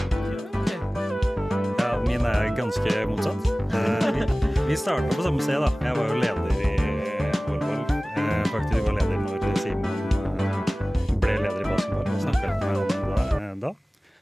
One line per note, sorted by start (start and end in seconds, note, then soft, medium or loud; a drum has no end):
0.11 0.34 G1 loud
0.11 0.38 A3 medium
0.11 0.39 E4 medium
0.11 0.39 G4 medium
0.11 0.39 B4 medium
0.11 kick loud
0.11 closed hi-hat medium
0.25 closed hi-hat soft
0.39 closed hi-hat medium
0.53 0.65 G1 loud
0.53 0.80 A3 medium
0.53 0.80 E4 medium
0.53 0.80 G4 medium
0.53 0.81 B4 medium
0.53 closed hi-hat soft
0.67 snare loud
0.67 clap loud
0.67 closed hi-hat medium
0.81 0.97 G1 loud
0.94 1.17 G2 medium
0.94 1.31 A3 medium
0.94 1.31 E4 medium
0.94 1.31 G4 medium
0.94 1.31 B4 medium
0.94 1.08 D5 medium
0.94 open hi-hat medium
1.09 1.22 B4 medium
1.09 closed hi-hat soft
1.22 1.36 B4 loud
1.22 kick loud
1.22 closed hi-hat medium
1.37 1.48 G1 loud
1.37 1.53 A4 medium
1.50 1.73 G2 loud
1.50 2.04 A3 medium
1.50 2.04 E4 medium
1.50 2.05 G4 medium
1.50 2.05 A4 medium
1.50 1.79 B4 medium
1.50 closed hi-hat medium
1.64 closed hi-hat medium
1.78 1.94 D5 loud
1.78 snare loud
1.78 clap medium
1.78 closed hi-hat medium
1.92 2.03 G1 medium
1.92 2.08 B4 loud
2.06 2.17 F1 medium
2.06 2.36 D5 loud
2.06 kick medium
2.06 open hi-hat medium
2.20 2.31 F#1 medium
2.20 kick medium
2.20 closed hi-hat soft
2.34 2.56 G1 loud
2.34 2.61 A3 medium
2.34 2.61 E4 medium
2.34 2.61 G4 medium
2.34 2.61 B4 medium
2.34 2.62 E5 loud
2.34 kick loud
2.34 closed hi-hat medium
2.48 closed hi-hat soft
2.62 3.14 B4 loud
2.62 closed hi-hat medium
2.75 2.87 G1 loud
2.75 3.02 A3 medium
2.75 3.03 E4 medium
2.75 3.03 G4 medium
2.75 3.03 A4 medium
2.75 closed hi-hat soft
2.90 snare loud
2.90 clap loud
2.90 closed hi-hat medium
3.03 3.14 G1 medium
3.17 3.40 G2 loud
3.17 3.53 A3 medium
3.17 3.53 E4 medium
3.17 3.53 G4 medium
3.17 3.30 G4 medium
3.17 3.54 B4 medium
3.17 open hi-hat medium
3.31 closed hi-hat medium
3.45 3.57 B4 medium
3.45 kick loud
3.45 closed hi-hat medium
3.59 3.70 G1 loud
3.72 3.95 G2 loud
3.72 4.27 A3 medium
3.72 4.27 E4 medium
3.72 4.27 G4 medium
3.72 4.30 A4 medium
3.72 4.27 D5 medium
3.72 closed hi-hat medium
3.86 closed hi-hat medium
4.00 snare loud
4.00 clap medium
4.00 closed hi-hat medium
4.14 4.25 G1 medium
4.14 closed hi-hat soft
4.28 4.39 C2 medium
4.28 4.56 G4 medium
4.28 kick medium
4.28 open hi-hat medium
4.42 4.53 C#2 medium
4.42 kick medium
4.42 closed hi-hat soft
4.56 4.78 D2 loud
4.56 4.83 A3 medium
4.56 4.83 D4 medium
4.56 4.83 G4 medium
4.56 4.82 A4 medium
4.56 4.83 C5 medium
4.56 kick loud
4.56 closed hi-hat medium
4.70 closed hi-hat soft
4.83 5.13 G4 medium
4.83 closed hi-hat medium
4.97 5.09 D2 loud
4.97 5.25 A3 medium
4.97 5.25 D4 medium
4.97 5.25 G4 medium
4.97 5.25 C5 medium
4.97 closed hi-hat soft
5.11 5.39 A4 medium
5.11 snare loud
5.11 clap loud
5.11 closed hi-hat medium
5.25 5.36 D2 medium
5.25 closed hi-hat soft
5.39 5.61 D3 medium
5.39 5.75 A3 medium
5.39 5.75 D4 medium
5.39 5.75 G4 medium
5.39 5.76 C5 medium
5.39 open hi-hat medium
5.53 closed hi-hat soft
5.67 kick loud
5.67 closed hi-hat loud
5.81 5.92 D2 loud
5.94 6.17 D3 medium
5.94 6.49 A3 medium
5.94 6.49 D4 medium
5.94 6.49 G4 medium
5.94 6.02 G4 medium
5.94 6.49 C5 medium
5.94 closed hi-hat medium
6.08 6.52 A4 medium
6.08 closed hi-hat medium
6.23 snare loud
6.23 clap medium
6.23 closed hi-hat medium
6.36 6.47 E2 medium
6.36 closed hi-hat soft
6.50 6.61 C2 medium
6.50 6.80 B4 medium
6.50 kick medium
6.50 open hi-hat medium
6.64 6.75 C#2 medium
6.64 kick medium
6.64 closed hi-hat soft
6.78 7.00 D2 loud
6.78 7.05 A3 medium
6.78 7.05 D4 medium
6.78 7.06 G4 medium
6.78 7.22 C5 loud
6.78 7.06 C5 medium
6.78 kick loud
6.78 closed hi-hat medium
7.05 closed hi-hat medium
7.19 7.31 D2 loud
7.19 7.47 A3 medium
7.19 7.47 D4 medium
7.19 7.47 G4 medium
7.19 7.47 C5 medium
7.19 7.63 D5 loud
7.19 closed hi-hat soft
7.34 snare loud
7.34 clap medium
7.34 closed hi-hat medium
7.47 7.59 D2 loud
7.47 closed hi-hat soft
7.61 7.83 D3 loud
7.61 7.98 A3 medium
7.61 7.98 D4 medium
7.61 7.98 G4 medium
7.61 7.98 C5 medium
7.61 7.89 E5 loud
7.61 open hi-hat medium
7.75 closed hi-hat soft
7.89 8.00 D3 loud
7.89 8.02 G5 loud
7.89 kick loud
7.89 closed hi-hat medium
8.03 8.18 A5 loud
8.03 closed hi-hat soft
8.16 8.28 D3 loud
8.16 8.71 A3 medium
8.16 8.71 D4 medium
8.16 8.71 G4 medium
8.16 8.71 C5 medium
8.16 8.46 C6 medium
8.16 closed hi-hat medium
8.31 8.42 E2 medium
8.31 closed hi-hat medium
8.45 8.60 B5 loud
8.45 snare loud
8.45 clap medium
8.45 closed hi-hat medium
8.58 8.70 D2 medium
8.58 8.74 A5 medium
8.72 8.84 C2 medium
8.72 9.02 C5 medium
8.72 kick medium
8.72 open hi-hat medium
8.86 8.98 F#1 medium
8.86 kick medium
8.86 closed hi-hat medium
9.00 9.23 G1 loud
9.00 9.27 A3 medium
9.00 9.27 E4 medium
9.00 9.27 G4 medium
9.00 9.14 A4 medium
9.00 9.28 B4 medium
9.00 kick loud
9.00 closed hi-hat loud
9.15 10.49 G4 medium
9.28 closed hi-hat medium
9.42 9.53 G1 loud
9.42 9.69 A3 medium
9.42 9.69 E4 medium
9.42 9.69 G4 medium
9.42 9.69 B4 medium
9.42 closed hi-hat soft
9.56 snare loud
9.56 clap loud
9.56 closed hi-hat loud
9.70 9.85 G1 loud
9.83 10.06 G2 loud
9.83 10.20 A3 medium
9.83 10.20 E4 medium
9.83 10.20 G4 medium
9.83 10.20 B4 loud
9.83 open hi-hat medium
9.98 closed hi-hat soft
10.11 kick loud
10.11 closed hi-hat loud
10.25 10.36 G1 loud
10.39 10.61 G2 loud
10.39 10.93 A3 medium
10.39 10.93 E4 medium
10.39 10.93 G4 medium
10.39 10.93 B4 loud
10.39 closed hi-hat medium
10.53 closed hi-hat medium
10.67 snare loud
10.67 clap loud
10.67 closed hi-hat medium
10.80 10.92 G1 medium
10.95 11.06 F1 medium
10.95 kick medium
10.95 open hi-hat medium
11.08 11.20 F#1 medium
11.08 kick medium
11.08 closed hi-hat medium
11.22 11.45 G1 loud
11.22 11.49 A3 medium
11.22 11.49 E4 medium
11.22 11.50 G4 medium
11.22 11.50 B4 medium
11.22 11.38 B4 medium
11.22 kick loud
11.22 closed hi-hat medium
11.36 11.63 D5 loud
11.36 closed hi-hat soft
11.50 closed hi-hat medium
11.64 11.75 G1 loud
11.64 11.91 A3 medium
11.64 11.91 E4 medium
11.64 11.91 G4 medium
11.64 11.91 D5 medium
11.64 11.80 E5 loud
11.64 closed hi-hat soft
11.78 12.06 D5 medium
11.78 snare loud
11.78 clap medium
11.78 closed hi-hat loud
11.92 12.03 G1 medium
12.05 12.28 G2 loud
12.05 12.42 A3 medium
12.05 12.42 E4 medium
12.05 12.42 G4 medium
12.05 12.42 B4 medium
12.05 open hi-hat medium
12.20 closed hi-hat medium
12.33 12.49 G5 loud
12.33 kick loud
12.33 closed hi-hat loud
12.47 12.59 G1 loud
12.47 12.63 E5 loud
12.61 12.84 G2 loud
12.61 13.15 A3 medium
12.61 13.16 E4 medium
12.61 13.16 G4 medium
12.61 13.16 B4 medium
12.61 12.75 D5 loud
12.61 closed hi-hat medium
12.75 12.91 B4 medium
12.75 closed hi-hat medium
12.89 13.18 D5 loud
12.89 snare loud
12.89 clap loud
12.89 closed hi-hat medium
13.03 13.14 G1 medium
13.17 13.28 C2 medium
13.17 13.30 E5 medium
13.17 kick medium
13.17 open hi-hat medium
13.31 13.39 C#2 medium
13.31 13.37 D5 medium
13.31 kick medium
13.31 closed hi-hat medium